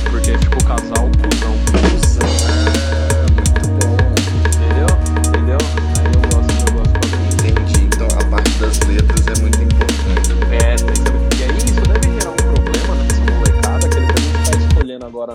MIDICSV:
0, 0, Header, 1, 5, 480
1, 0, Start_track
1, 0, Key_signature, -5, "minor"
1, 0, Tempo, 357143
1, 806, Time_signature, 4, 2, 24, 8
1, 19923, End_track
2, 0, Start_track
2, 0, Title_t, "Synth texture"
2, 0, Program_c, 0, 99
2, 10405, Note_on_c, 0, 70, 90
2, 19923, Note_off_c, 0, 70, 0
2, 19923, End_track
3, 0, Start_track
3, 0, Title_t, "Ambient pad"
3, 0, Program_c, 1, 92
3, 0, Note_on_c, 1, 58, 79
3, 0, Note_on_c, 1, 61, 72
3, 0, Note_on_c, 1, 63, 71
3, 0, Note_on_c, 1, 73, 84
3, 2670, Note_off_c, 1, 61, 0
3, 2671, Note_off_c, 1, 73, 0
3, 2720, Note_on_c, 1, 75, 85
3, 2723, Note_on_c, 1, 66, 69
3, 10349, Note_off_c, 1, 58, 0
3, 10349, Note_off_c, 1, 75, 0
3, 10351, Note_off_c, 1, 63, 0
3, 10351, Note_off_c, 1, 66, 0
3, 10401, Note_on_c, 1, 65, 73
3, 10402, Note_on_c, 1, 61, 72
3, 10402, Note_on_c, 1, 73, 87
3, 10404, Note_on_c, 1, 58, 76
3, 18030, Note_off_c, 1, 61, 0
3, 18030, Note_off_c, 1, 65, 0
3, 18030, Note_off_c, 1, 73, 0
3, 18081, Note_on_c, 1, 66, 68
3, 18082, Note_on_c, 1, 63, 67
3, 18083, Note_on_c, 1, 75, 82
3, 19923, Note_off_c, 1, 58, 0
3, 19923, Note_off_c, 1, 63, 0
3, 19923, Note_off_c, 1, 66, 0
3, 19923, Note_off_c, 1, 75, 0
3, 19923, End_track
4, 0, Start_track
4, 0, Title_t, "808-style bass"
4, 0, Program_c, 2, 38
4, 0, Note_on_c, 2, 34, 96
4, 310, Note_off_c, 2, 34, 0
4, 325, Note_on_c, 2, 34, 92
4, 1029, Note_off_c, 2, 34, 0
4, 1287, Note_on_c, 2, 34, 95
4, 2230, Note_off_c, 2, 34, 0
4, 2245, Note_on_c, 2, 36, 91
4, 2710, Note_off_c, 2, 36, 0
4, 2728, Note_on_c, 2, 39, 93
4, 4151, Note_off_c, 2, 39, 0
4, 4167, Note_on_c, 2, 39, 92
4, 4870, Note_off_c, 2, 39, 0
4, 4886, Note_on_c, 2, 42, 98
4, 5830, Note_off_c, 2, 42, 0
4, 5845, Note_on_c, 2, 39, 97
4, 6549, Note_off_c, 2, 39, 0
4, 6565, Note_on_c, 2, 39, 96
4, 7989, Note_off_c, 2, 39, 0
4, 8005, Note_on_c, 2, 39, 97
4, 8709, Note_off_c, 2, 39, 0
4, 8724, Note_on_c, 2, 37, 100
4, 9189, Note_off_c, 2, 37, 0
4, 9206, Note_on_c, 2, 41, 96
4, 9910, Note_off_c, 2, 41, 0
4, 9923, Note_on_c, 2, 42, 93
4, 10388, Note_off_c, 2, 42, 0
4, 10405, Note_on_c, 2, 34, 95
4, 11829, Note_off_c, 2, 34, 0
4, 11845, Note_on_c, 2, 34, 96
4, 12549, Note_off_c, 2, 34, 0
4, 12567, Note_on_c, 2, 37, 101
4, 13511, Note_off_c, 2, 37, 0
4, 13526, Note_on_c, 2, 34, 95
4, 14230, Note_off_c, 2, 34, 0
4, 14245, Note_on_c, 2, 34, 97
4, 15669, Note_off_c, 2, 34, 0
4, 15686, Note_on_c, 2, 34, 95
4, 16390, Note_off_c, 2, 34, 0
4, 16647, Note_on_c, 2, 34, 101
4, 17591, Note_off_c, 2, 34, 0
4, 17606, Note_on_c, 2, 36, 92
4, 18070, Note_off_c, 2, 36, 0
4, 18084, Note_on_c, 2, 39, 97
4, 19509, Note_off_c, 2, 39, 0
4, 19523, Note_on_c, 2, 39, 91
4, 19923, Note_off_c, 2, 39, 0
4, 19923, End_track
5, 0, Start_track
5, 0, Title_t, "Drums"
5, 83, Note_on_c, 9, 37, 75
5, 218, Note_off_c, 9, 37, 0
5, 323, Note_on_c, 9, 42, 62
5, 457, Note_off_c, 9, 42, 0
5, 464, Note_on_c, 9, 37, 50
5, 565, Note_on_c, 9, 36, 109
5, 598, Note_off_c, 9, 37, 0
5, 700, Note_off_c, 9, 36, 0
5, 703, Note_on_c, 9, 37, 75
5, 803, Note_on_c, 9, 42, 79
5, 805, Note_on_c, 9, 36, 112
5, 837, Note_off_c, 9, 37, 0
5, 938, Note_off_c, 9, 42, 0
5, 939, Note_off_c, 9, 36, 0
5, 1046, Note_on_c, 9, 37, 47
5, 1046, Note_on_c, 9, 42, 33
5, 1181, Note_off_c, 9, 37, 0
5, 1181, Note_off_c, 9, 42, 0
5, 1284, Note_on_c, 9, 37, 72
5, 1284, Note_on_c, 9, 42, 65
5, 1418, Note_off_c, 9, 37, 0
5, 1418, Note_off_c, 9, 42, 0
5, 1526, Note_on_c, 9, 36, 59
5, 1660, Note_off_c, 9, 36, 0
5, 1666, Note_on_c, 9, 37, 47
5, 1767, Note_on_c, 9, 38, 119
5, 1767, Note_on_c, 9, 42, 73
5, 1800, Note_off_c, 9, 37, 0
5, 1901, Note_off_c, 9, 38, 0
5, 1901, Note_off_c, 9, 42, 0
5, 1907, Note_on_c, 9, 37, 74
5, 2042, Note_off_c, 9, 37, 0
5, 2248, Note_on_c, 9, 37, 45
5, 2248, Note_on_c, 9, 42, 58
5, 2382, Note_off_c, 9, 37, 0
5, 2382, Note_off_c, 9, 42, 0
5, 2490, Note_on_c, 9, 37, 69
5, 2624, Note_off_c, 9, 37, 0
5, 2726, Note_on_c, 9, 36, 109
5, 2731, Note_on_c, 9, 37, 50
5, 2731, Note_on_c, 9, 42, 76
5, 2861, Note_off_c, 9, 36, 0
5, 2865, Note_off_c, 9, 37, 0
5, 2865, Note_off_c, 9, 42, 0
5, 2969, Note_on_c, 9, 37, 73
5, 2969, Note_on_c, 9, 42, 32
5, 3103, Note_off_c, 9, 37, 0
5, 3103, Note_off_c, 9, 42, 0
5, 3208, Note_on_c, 9, 42, 61
5, 3343, Note_off_c, 9, 42, 0
5, 3347, Note_on_c, 9, 37, 47
5, 3481, Note_off_c, 9, 37, 0
5, 3588, Note_on_c, 9, 37, 74
5, 3688, Note_on_c, 9, 38, 114
5, 3688, Note_on_c, 9, 42, 72
5, 3722, Note_off_c, 9, 37, 0
5, 3823, Note_off_c, 9, 38, 0
5, 3823, Note_off_c, 9, 42, 0
5, 3928, Note_on_c, 9, 37, 48
5, 4063, Note_off_c, 9, 37, 0
5, 4168, Note_on_c, 9, 37, 70
5, 4168, Note_on_c, 9, 42, 57
5, 4303, Note_off_c, 9, 37, 0
5, 4303, Note_off_c, 9, 42, 0
5, 4405, Note_on_c, 9, 36, 99
5, 4540, Note_off_c, 9, 36, 0
5, 4545, Note_on_c, 9, 37, 49
5, 4646, Note_on_c, 9, 36, 106
5, 4646, Note_on_c, 9, 42, 76
5, 4679, Note_off_c, 9, 37, 0
5, 4780, Note_off_c, 9, 36, 0
5, 4781, Note_off_c, 9, 42, 0
5, 4786, Note_on_c, 9, 37, 67
5, 4886, Note_on_c, 9, 42, 33
5, 4920, Note_off_c, 9, 37, 0
5, 5020, Note_off_c, 9, 42, 0
5, 5123, Note_on_c, 9, 37, 49
5, 5123, Note_on_c, 9, 42, 63
5, 5258, Note_off_c, 9, 37, 0
5, 5258, Note_off_c, 9, 42, 0
5, 5363, Note_on_c, 9, 37, 71
5, 5365, Note_on_c, 9, 36, 60
5, 5497, Note_off_c, 9, 37, 0
5, 5499, Note_off_c, 9, 36, 0
5, 5604, Note_on_c, 9, 38, 116
5, 5604, Note_on_c, 9, 42, 73
5, 5738, Note_off_c, 9, 38, 0
5, 5738, Note_off_c, 9, 42, 0
5, 5744, Note_on_c, 9, 37, 50
5, 5878, Note_off_c, 9, 37, 0
5, 5984, Note_on_c, 9, 37, 77
5, 6081, Note_on_c, 9, 42, 61
5, 6118, Note_off_c, 9, 37, 0
5, 6216, Note_off_c, 9, 42, 0
5, 6324, Note_on_c, 9, 37, 49
5, 6459, Note_off_c, 9, 37, 0
5, 6563, Note_on_c, 9, 37, 81
5, 6563, Note_on_c, 9, 42, 75
5, 6564, Note_on_c, 9, 36, 99
5, 6697, Note_off_c, 9, 37, 0
5, 6697, Note_off_c, 9, 42, 0
5, 6698, Note_off_c, 9, 36, 0
5, 6802, Note_on_c, 9, 42, 33
5, 6937, Note_off_c, 9, 42, 0
5, 6942, Note_on_c, 9, 37, 49
5, 7043, Note_on_c, 9, 42, 61
5, 7076, Note_off_c, 9, 37, 0
5, 7177, Note_off_c, 9, 42, 0
5, 7180, Note_on_c, 9, 37, 76
5, 7314, Note_off_c, 9, 37, 0
5, 7523, Note_on_c, 9, 37, 53
5, 7523, Note_on_c, 9, 38, 114
5, 7523, Note_on_c, 9, 42, 77
5, 7657, Note_off_c, 9, 37, 0
5, 7657, Note_off_c, 9, 38, 0
5, 7657, Note_off_c, 9, 42, 0
5, 7761, Note_on_c, 9, 37, 77
5, 7895, Note_off_c, 9, 37, 0
5, 8001, Note_on_c, 9, 42, 60
5, 8135, Note_off_c, 9, 42, 0
5, 8138, Note_on_c, 9, 37, 52
5, 8244, Note_on_c, 9, 36, 97
5, 8273, Note_off_c, 9, 37, 0
5, 8378, Note_off_c, 9, 36, 0
5, 8382, Note_on_c, 9, 37, 80
5, 8484, Note_on_c, 9, 36, 103
5, 8484, Note_on_c, 9, 42, 79
5, 8516, Note_off_c, 9, 37, 0
5, 8618, Note_off_c, 9, 36, 0
5, 8618, Note_off_c, 9, 42, 0
5, 8724, Note_on_c, 9, 37, 52
5, 8724, Note_on_c, 9, 38, 34
5, 8724, Note_on_c, 9, 42, 36
5, 8858, Note_off_c, 9, 37, 0
5, 8858, Note_off_c, 9, 38, 0
5, 8858, Note_off_c, 9, 42, 0
5, 8864, Note_on_c, 9, 42, 34
5, 8966, Note_off_c, 9, 42, 0
5, 8966, Note_on_c, 9, 37, 79
5, 8966, Note_on_c, 9, 42, 67
5, 9101, Note_off_c, 9, 37, 0
5, 9101, Note_off_c, 9, 42, 0
5, 9204, Note_on_c, 9, 36, 57
5, 9339, Note_off_c, 9, 36, 0
5, 9343, Note_on_c, 9, 37, 53
5, 9443, Note_on_c, 9, 38, 112
5, 9443, Note_on_c, 9, 42, 83
5, 9478, Note_off_c, 9, 37, 0
5, 9577, Note_off_c, 9, 38, 0
5, 9577, Note_off_c, 9, 42, 0
5, 9585, Note_on_c, 9, 37, 81
5, 9719, Note_off_c, 9, 37, 0
5, 9828, Note_on_c, 9, 42, 38
5, 9930, Note_off_c, 9, 42, 0
5, 9930, Note_on_c, 9, 37, 53
5, 9930, Note_on_c, 9, 42, 66
5, 10064, Note_off_c, 9, 37, 0
5, 10064, Note_off_c, 9, 42, 0
5, 10064, Note_on_c, 9, 36, 56
5, 10167, Note_on_c, 9, 37, 80
5, 10198, Note_off_c, 9, 36, 0
5, 10302, Note_off_c, 9, 37, 0
5, 10404, Note_on_c, 9, 36, 116
5, 10410, Note_on_c, 9, 37, 54
5, 10410, Note_on_c, 9, 42, 82
5, 10539, Note_off_c, 9, 36, 0
5, 10544, Note_off_c, 9, 37, 0
5, 10544, Note_off_c, 9, 42, 0
5, 10647, Note_on_c, 9, 37, 81
5, 10647, Note_on_c, 9, 42, 38
5, 10647, Note_on_c, 9, 82, 61
5, 10781, Note_off_c, 9, 37, 0
5, 10781, Note_off_c, 9, 42, 0
5, 10781, Note_off_c, 9, 82, 0
5, 10884, Note_on_c, 9, 42, 65
5, 11019, Note_off_c, 9, 42, 0
5, 11025, Note_on_c, 9, 37, 53
5, 11025, Note_on_c, 9, 82, 36
5, 11160, Note_off_c, 9, 37, 0
5, 11160, Note_off_c, 9, 82, 0
5, 11264, Note_on_c, 9, 37, 76
5, 11365, Note_on_c, 9, 38, 119
5, 11365, Note_on_c, 9, 42, 79
5, 11399, Note_off_c, 9, 37, 0
5, 11499, Note_off_c, 9, 38, 0
5, 11499, Note_off_c, 9, 42, 0
5, 11605, Note_on_c, 9, 37, 53
5, 11739, Note_off_c, 9, 37, 0
5, 11745, Note_on_c, 9, 82, 65
5, 11847, Note_on_c, 9, 37, 81
5, 11847, Note_on_c, 9, 42, 67
5, 11880, Note_off_c, 9, 82, 0
5, 11981, Note_off_c, 9, 37, 0
5, 11981, Note_off_c, 9, 42, 0
5, 12084, Note_on_c, 9, 36, 103
5, 12218, Note_off_c, 9, 36, 0
5, 12225, Note_on_c, 9, 37, 54
5, 12324, Note_on_c, 9, 36, 121
5, 12326, Note_on_c, 9, 42, 81
5, 12360, Note_off_c, 9, 37, 0
5, 12458, Note_off_c, 9, 36, 0
5, 12460, Note_off_c, 9, 42, 0
5, 12465, Note_on_c, 9, 37, 76
5, 12570, Note_on_c, 9, 42, 36
5, 12570, Note_on_c, 9, 82, 58
5, 12600, Note_off_c, 9, 37, 0
5, 12704, Note_off_c, 9, 42, 0
5, 12704, Note_off_c, 9, 82, 0
5, 12810, Note_on_c, 9, 37, 50
5, 12810, Note_on_c, 9, 42, 67
5, 12944, Note_off_c, 9, 37, 0
5, 12944, Note_off_c, 9, 42, 0
5, 13044, Note_on_c, 9, 36, 62
5, 13178, Note_off_c, 9, 36, 0
5, 13188, Note_on_c, 9, 37, 77
5, 13289, Note_on_c, 9, 38, 126
5, 13289, Note_on_c, 9, 42, 85
5, 13323, Note_off_c, 9, 37, 0
5, 13424, Note_off_c, 9, 38, 0
5, 13424, Note_off_c, 9, 42, 0
5, 13429, Note_on_c, 9, 37, 51
5, 13563, Note_off_c, 9, 37, 0
5, 13666, Note_on_c, 9, 37, 78
5, 13767, Note_on_c, 9, 42, 69
5, 13800, Note_off_c, 9, 37, 0
5, 13902, Note_off_c, 9, 42, 0
5, 14005, Note_on_c, 9, 37, 52
5, 14139, Note_off_c, 9, 37, 0
5, 14244, Note_on_c, 9, 36, 117
5, 14246, Note_on_c, 9, 37, 80
5, 14246, Note_on_c, 9, 42, 83
5, 14379, Note_off_c, 9, 36, 0
5, 14381, Note_off_c, 9, 37, 0
5, 14381, Note_off_c, 9, 42, 0
5, 14486, Note_on_c, 9, 42, 37
5, 14486, Note_on_c, 9, 82, 63
5, 14620, Note_off_c, 9, 42, 0
5, 14620, Note_off_c, 9, 82, 0
5, 14625, Note_on_c, 9, 37, 48
5, 14724, Note_on_c, 9, 42, 66
5, 14760, Note_off_c, 9, 37, 0
5, 14858, Note_off_c, 9, 42, 0
5, 14866, Note_on_c, 9, 37, 75
5, 14866, Note_on_c, 9, 82, 33
5, 15000, Note_off_c, 9, 37, 0
5, 15000, Note_off_c, 9, 82, 0
5, 15207, Note_on_c, 9, 37, 49
5, 15207, Note_on_c, 9, 38, 122
5, 15207, Note_on_c, 9, 42, 82
5, 15341, Note_off_c, 9, 37, 0
5, 15341, Note_off_c, 9, 38, 0
5, 15341, Note_off_c, 9, 42, 0
5, 15447, Note_on_c, 9, 37, 73
5, 15582, Note_off_c, 9, 37, 0
5, 15586, Note_on_c, 9, 82, 61
5, 15686, Note_on_c, 9, 42, 66
5, 15721, Note_off_c, 9, 82, 0
5, 15821, Note_off_c, 9, 42, 0
5, 15825, Note_on_c, 9, 37, 52
5, 15924, Note_on_c, 9, 36, 108
5, 15960, Note_off_c, 9, 37, 0
5, 16059, Note_off_c, 9, 36, 0
5, 16065, Note_on_c, 9, 37, 75
5, 16164, Note_on_c, 9, 36, 114
5, 16165, Note_on_c, 9, 42, 77
5, 16200, Note_off_c, 9, 37, 0
5, 16298, Note_off_c, 9, 36, 0
5, 16299, Note_off_c, 9, 42, 0
5, 16408, Note_on_c, 9, 37, 47
5, 16408, Note_on_c, 9, 42, 35
5, 16408, Note_on_c, 9, 82, 61
5, 16542, Note_off_c, 9, 37, 0
5, 16542, Note_off_c, 9, 42, 0
5, 16542, Note_off_c, 9, 82, 0
5, 16644, Note_on_c, 9, 37, 71
5, 16644, Note_on_c, 9, 42, 64
5, 16779, Note_off_c, 9, 37, 0
5, 16779, Note_off_c, 9, 42, 0
5, 16884, Note_on_c, 9, 36, 59
5, 17018, Note_off_c, 9, 36, 0
5, 17024, Note_on_c, 9, 37, 47
5, 17124, Note_on_c, 9, 38, 118
5, 17124, Note_on_c, 9, 42, 81
5, 17159, Note_off_c, 9, 37, 0
5, 17258, Note_off_c, 9, 38, 0
5, 17258, Note_off_c, 9, 42, 0
5, 17262, Note_on_c, 9, 37, 75
5, 17396, Note_off_c, 9, 37, 0
5, 17603, Note_on_c, 9, 37, 48
5, 17603, Note_on_c, 9, 42, 60
5, 17737, Note_off_c, 9, 37, 0
5, 17737, Note_off_c, 9, 42, 0
5, 17845, Note_on_c, 9, 37, 67
5, 17980, Note_off_c, 9, 37, 0
5, 18084, Note_on_c, 9, 36, 109
5, 18086, Note_on_c, 9, 37, 51
5, 18086, Note_on_c, 9, 42, 72
5, 18218, Note_off_c, 9, 36, 0
5, 18220, Note_off_c, 9, 37, 0
5, 18220, Note_off_c, 9, 42, 0
5, 18325, Note_on_c, 9, 37, 73
5, 18325, Note_on_c, 9, 42, 34
5, 18325, Note_on_c, 9, 82, 63
5, 18459, Note_off_c, 9, 37, 0
5, 18459, Note_off_c, 9, 42, 0
5, 18459, Note_off_c, 9, 82, 0
5, 18566, Note_on_c, 9, 42, 61
5, 18701, Note_off_c, 9, 42, 0
5, 18705, Note_on_c, 9, 37, 50
5, 18705, Note_on_c, 9, 82, 35
5, 18839, Note_off_c, 9, 37, 0
5, 18839, Note_off_c, 9, 82, 0
5, 18943, Note_on_c, 9, 37, 75
5, 19042, Note_on_c, 9, 38, 114
5, 19042, Note_on_c, 9, 42, 77
5, 19077, Note_off_c, 9, 37, 0
5, 19176, Note_off_c, 9, 38, 0
5, 19176, Note_off_c, 9, 42, 0
5, 19282, Note_on_c, 9, 37, 48
5, 19417, Note_off_c, 9, 37, 0
5, 19422, Note_on_c, 9, 82, 64
5, 19524, Note_on_c, 9, 37, 73
5, 19524, Note_on_c, 9, 42, 58
5, 19556, Note_off_c, 9, 82, 0
5, 19659, Note_off_c, 9, 37, 0
5, 19659, Note_off_c, 9, 42, 0
5, 19764, Note_on_c, 9, 36, 101
5, 19898, Note_off_c, 9, 36, 0
5, 19923, End_track
0, 0, End_of_file